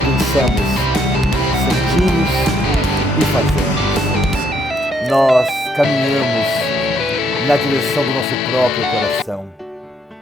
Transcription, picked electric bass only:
0.02 0.18 C2 medium
0.21 0.37 C2 medium
0.40 0.56 C2 medium
0.57 0.74 C2 medium
0.78 0.94 C2 medium
0.97 1.13 C2 medium
1.15 1.31 C2 medium
1.33 1.49 C2 loud
1.53 1.69 C2 medium
1.70 1.87 C2 medium
1.89 2.06 C2 medium
2.09 2.25 C2 loud
2.27 2.43 C2 medium
2.47 2.63 A1 medium
2.65 2.81 G1 medium
2.84 3.00 G1 medium
3.03 3.19 G1 medium
3.22 3.38 G1 medium
3.41 3.57 G1 medium
3.58 3.75 G1 loud
3.79 3.94 G1 medium
3.95 4.12 G1 loud
4.15 4.31 G1 medium

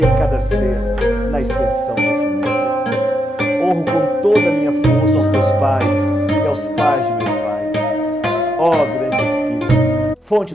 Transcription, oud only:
0.02 0.51 C4 medium
0.51 1.00 G#3 medium
1.01 1.49 A#3 medium
1.50 1.98 C4 medium
1.97 2.45 D4 medium
2.46 2.87 C4 medium
2.86 2.92 A#3 medium
2.92 3.42 C4 medium
3.40 3.90 D4 medium
3.87 4.33 C4 medium
4.35 4.84 D4 medium
4.84 5.34 D#4 medium
5.34 5.83 C4 medium
5.81 6.28 D4 medium
6.29 6.77 D#4 medium
6.78 7.19 F4 loud
7.20 7.26 F4 medium
7.26 7.73 D#4 medium
7.74 8.23 D#4 medium
8.24 8.73 F4 medium
8.73 9.12 D#4 medium
9.12 9.18 C4 medium
9.19 9.61 D4 medium
9.61 9.69 F4 medium
9.70 10.15 D#4 medium

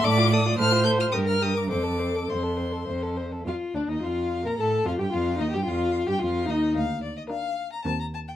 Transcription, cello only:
0.03 0.51 A2 loud
0.59 1.07 A2 medium
1.14 1.65 G2 medium
1.71 2.23 F2 medium
2.31 2.82 F2 medium
2.89 3.40 F2 medium
3.47 3.55 F2 medium
3.74 3.80 D2 soft
3.88 4.02 D#2 soft
4.03 4.46 F2 medium
4.44 4.58 A#2 medium
4.59 4.85 A2 medium
4.86 4.99 F2 medium
5.00 5.05 G2 medium
5.14 5.42 F2 medium
5.40 5.56 D#2 medium
5.55 5.68 G2 medium
5.68 6.07 F2 medium
6.08 6.13 G2 medium
6.21 6.48 F2 medium
6.47 6.74 D#2 medium
6.75 7.18 D2 medium
7.85 8.30 D#2 medium

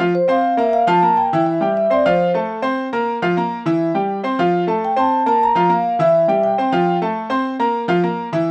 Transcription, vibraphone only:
0.15 0.21 C5 medium
0.30 0.60 F5 medium
0.59 0.74 E5 medium
0.73 0.80 F5 loud
0.88 1.18 A5 loud
1.17 1.44 G5 loud
1.46 1.76 E5 medium
1.77 1.91 E5 medium
1.93 2.05 D5 medium
2.06 2.33 C5 medium
4.85 4.97 G5 loud
4.99 5.27 A5 medium
5.28 5.42 A5 loud
5.43 5.69 A#5 loud
5.72 5.98 F5 medium
6.01 6.27 E5 loud
6.30 6.43 E5 medium
6.43 6.98 G5 medium

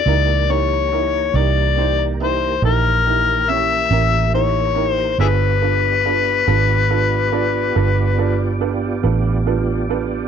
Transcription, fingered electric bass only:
0.06 1.30 C#2 medium
1.34 2.58 C2 medium
2.62 3.87 A#1 medium
3.91 5.15 A1 medium
5.18 6.43 G1 medium
6.47 7.72 G#1 medium
7.76 9.00 G1 medium
9.04 10.27 A1 medium

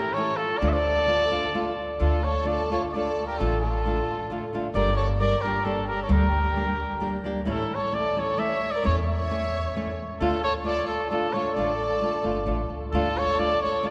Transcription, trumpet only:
0.00 0.14 A#4 medium
0.13 0.38 C#5 medium
0.36 0.59 A4 medium
0.58 0.70 D5 medium
0.69 0.74 E5 medium
0.73 1.77 D5 loud
2.00 2.25 A4 medium
2.24 2.48 C#5 medium
2.47 2.71 D5 medium
2.72 2.82 C#5 medium
2.93 3.25 D5 medium
3.27 3.39 A#4 medium
3.38 3.60 A4 medium
3.61 4.48 A4 medium
4.74 4.95 D5 medium
4.96 5.06 C#5 medium
5.19 5.43 D5 medium
5.42 5.66 A#4 medium
5.64 5.87 A4 medium
5.88 6.02 A#4 medium
6.03 6.13 C#5 medium
6.12 7.27 A#4 medium
7.50 7.76 A4 medium
7.75 7.96 C#5 medium
7.94 8.21 D5 medium
8.19 8.40 C#5 medium
8.39 8.73 E5 medium
8.71 8.84 D5 medium
8.85 8.96 C#5 medium
9.07 9.94 E5 medium
10.20 10.42 A4 medium
10.44 10.54 C#5 loud
10.65 10.87 D5 medium
10.88 11.09 A4 medium
11.11 11.34 A4 medium
11.33 11.56 C#5 medium
11.54 12.69 D5 medium
12.92 13.19 A4 medium
13.18 13.41 C#5 loud
13.39 13.61 D5 loud
13.62 13.89 C#5 medium
13.87 13.91 D5 loud

